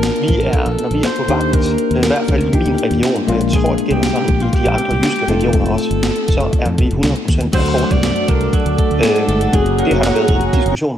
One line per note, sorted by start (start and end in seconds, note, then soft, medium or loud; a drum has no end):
0.00 1.24 A#3 medium
0.00 1.25 D4 medium
0.00 1.25 F4 medium
0.00 0.56 A#4 medium
0.00 1.25 A5 medium
0.00 snare loud
0.00 closed hi-hat loud
0.16 closed hi-hat soft
0.28 0.47 A1 medium
0.28 kick medium
0.28 closed hi-hat medium
0.41 closed hi-hat soft
0.53 1.05 A4 loud
0.53 kick medium
0.53 closed hi-hat medium
0.66 0.75 A#1 medium
0.66 closed hi-hat soft
0.79 closed hi-hat medium
0.91 1.00 A#1 medium
0.91 closed hi-hat soft
1.03 1.55 C5 loud
1.03 snare medium
1.03 closed hi-hat medium
1.16 closed hi-hat soft
1.27 1.75 D#2 medium
1.27 2.50 A#3 medium
1.27 2.51 D4 medium
1.27 2.51 D#4 medium
1.27 2.52 G4 medium
1.27 closed hi-hat medium
1.41 closed hi-hat medium
1.53 2.04 A#4 medium
1.53 kick medium
1.53 closed hi-hat medium
1.66 closed hi-hat soft
1.78 closed hi-hat medium
1.91 2.10 D#2 medium
1.91 closed hi-hat soft
2.03 2.56 A#4 medium
2.03 snare loud
2.03 closed hi-hat medium
2.16 closed hi-hat soft
2.28 2.47 D2 medium
2.28 kick medium
2.28 closed hi-hat medium
2.41 closed hi-hat soft
2.53 3.26 A#3 soft
2.53 3.28 D4 soft
2.53 3.28 D#4 soft
2.53 3.28 F4 medium
2.53 3.04 G4 medium
2.53 kick medium
2.53 closed hi-hat medium
2.66 2.75 D2 medium
2.66 closed hi-hat soft
2.78 closed hi-hat medium
2.91 3.00 D#2 medium
2.91 closed hi-hat soft
3.03 snare medium
3.03 closed hi-hat medium
3.16 closed hi-hat soft
3.27 3.75 A#1 medium
3.27 5.24 G#3 medium
3.27 5.24 A#3 medium
3.27 3.34 C#4 medium
3.27 5.25 F4 medium
3.27 closed hi-hat medium
3.34 5.27 D4 medium
3.41 closed hi-hat medium
3.53 3.94 G#4 medium
3.53 kick loud
3.53 closed hi-hat medium
3.66 closed hi-hat soft
3.78 closed hi-hat medium
3.91 4.10 C2 medium
3.91 4.44 G4 medium
3.91 closed hi-hat soft
4.03 snare loud
4.03 closed hi-hat loud
4.16 closed hi-hat soft
4.28 4.47 A#1 medium
4.28 kick medium
4.28 closed hi-hat medium
4.40 4.56 F4 medium
4.40 closed hi-hat soft
4.53 5.31 G4 loud
4.53 kick medium
4.53 closed hi-hat medium
4.66 4.75 A#1 medium
4.66 closed hi-hat soft
4.78 closed hi-hat medium
4.91 5.00 C2 medium
4.91 closed hi-hat soft
5.03 snare loud
5.03 closed hi-hat medium
5.16 closed hi-hat soft
5.27 5.75 F1 medium
5.27 7.24 A3 medium
5.27 7.24 C4 medium
5.27 7.25 D#4 medium
5.27 7.25 F4 medium
5.27 5.54 A4 medium
5.27 closed hi-hat medium
5.41 closed hi-hat medium
5.53 7.00 A4 loud
5.53 kick loud
5.53 closed hi-hat medium
5.66 closed hi-hat soft
5.78 closed hi-hat medium
5.91 6.09 G1 medium
5.91 closed hi-hat medium
6.03 snare loud
6.03 closed hi-hat medium
6.16 closed hi-hat soft
6.28 6.47 F1 medium
6.28 kick medium
6.28 closed hi-hat medium
6.40 closed hi-hat soft
6.53 kick medium
6.53 closed hi-hat medium
6.66 6.75 F2 medium
6.66 closed hi-hat soft
6.78 6.88 F1 medium
6.78 kick medium
6.78 closed hi-hat medium
6.91 7.00 F1 medium
6.91 closed hi-hat soft
7.03 7.13 C2 medium
7.03 snare medium
7.03 closed hi-hat medium
7.16 closed hi-hat soft
7.28 7.47 D#2 medium
7.28 kick medium
7.28 closed hi-hat medium
7.41 closed hi-hat medium
7.52 7.81 D2 medium
7.52 7.78 F#3 medium
7.52 9.49 A3 medium
7.52 9.49 D4 medium
7.52 9.50 F#4 medium
7.52 7.60 G4 soft
7.52 9.51 A4 medium
7.52 7.93 C5 loud
7.52 9.51 D5 medium
7.52 10.75 F#5 medium
7.52 9.51 D6 medium
7.52 kick loud
7.52 closed hi-hat medium
7.52 crash medium
7.61 9.53 A4 medium
7.66 closed hi-hat soft
7.78 8.53 F#3 medium
7.78 closed hi-hat medium
7.91 8.10 C2 medium
7.91 8.31 D5 loud
7.91 kick medium
7.91 closed hi-hat medium
8.03 8.77 A3 medium
8.03 snare loud
8.03 closed hi-hat medium
8.16 closed hi-hat soft
8.28 8.47 C2 medium
8.28 9.02 D4 medium
8.28 8.56 A#4 medium
8.28 kick medium
8.28 closed hi-hat medium
8.41 closed hi-hat soft
8.53 9.53 F#3 medium
8.53 9.04 A4 medium
8.53 kick medium
8.53 closed hi-hat medium
8.66 8.75 D2 medium
8.66 closed hi-hat medium
8.78 9.27 A3 medium
8.78 kick medium
8.78 closed hi-hat medium
8.91 9.00 D2 medium
8.91 closed hi-hat soft
9.03 9.58 D4 medium
9.03 9.51 A4 medium
9.03 snare loud
9.03 closed hi-hat medium
9.16 closed hi-hat soft
9.28 9.47 G1 medium
9.28 9.58 A3 medium
9.28 closed hi-hat medium
9.41 closed hi-hat medium
9.52 9.81 F#1 medium
9.52 10.75 F#3 medium
9.52 10.75 A#3 medium
9.52 10.75 C#4 medium
9.52 10.75 F#4 medium
9.52 10.75 G#4 medium
9.52 9.81 G#4 medium
9.52 10.75 C#5 medium
9.52 10.75 A#5 medium
9.52 kick loud
9.52 closed hi-hat medium
9.66 closed hi-hat soft
9.78 10.52 A#3 medium
9.78 10.04 F#4 medium
9.78 closed hi-hat medium
9.91 10.10 F1 medium
9.91 closed hi-hat medium
10.03 10.75 C#4 medium
10.03 10.70 F#4 medium
10.03 snare loud
10.03 closed hi-hat loud
10.16 closed hi-hat soft
10.28 10.47 F1 medium
10.28 10.75 G#4 medium
10.28 kick medium
10.28 closed hi-hat medium
10.41 closed hi-hat soft
10.53 10.75 A#3 medium
10.53 kick medium
10.53 closed hi-hat medium
10.66 10.75 F#1 medium
10.66 10.75 G#4 medium
10.66 closed hi-hat medium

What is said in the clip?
vi er, når vi er på vagt, øh, i hvert fald i min region, og jeg tror, det gælder sådan i de andre jyske regioner også, så er vi 100% akkordlønnet. Øh, det har der været diskussion.